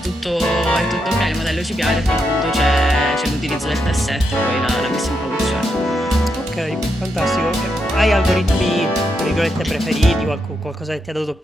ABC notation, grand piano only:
X:1
M:4/4
L:1/8
Q:"Swing" 1/4=168
K:D
V:1 name="Grand piano"
z8 | z8 | z8 | z3 [F,A,CEF] z2 [F,A,CEA] z |
[G,B,DEF] z4 [G,B,DEF] z2 | z6 z [G,A,B,DE] | [F,^G,_B,C_E] [=G,A,=B,D=E]2 [G,A,B,DF] z4 | [F,A,CDE] z6 z |]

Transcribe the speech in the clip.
tutto, è tutto, ok, il modello ci piace, a quel punto c'è, c'è l'utilizzo del test set e poi la, la messa in produzione. Ok, fantastico. Cioè, hai algoritmi, tra virgolette, preferiti, qualc- qualcosa che ti ha dato